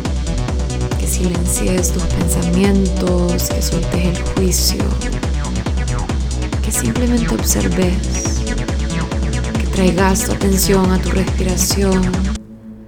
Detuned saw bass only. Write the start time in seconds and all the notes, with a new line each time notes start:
0.27 F#1
0.70 B1
1.13 B1
1.56 F#1
1.99 B1
2.42 B1
2.86 B1
3.29 B1
3.72 F#1
4.15 B1
4.58 B1
5.01 F#1
5.45 B1
5.88 F#1
6.31 B1
6.74 B1
7.17 F#1
7.60 B1
8.04 B1
8.47 F#1
8.90 B1
9.33 B1
9.76 B1
10.19 B1
10.63 F#1
11.06 B1
11.49 B1
11.92 F#1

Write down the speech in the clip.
Que silencies tus pensamientos, que soltes el juicio y que simplemente observes, que traigas tu atención a tu respiración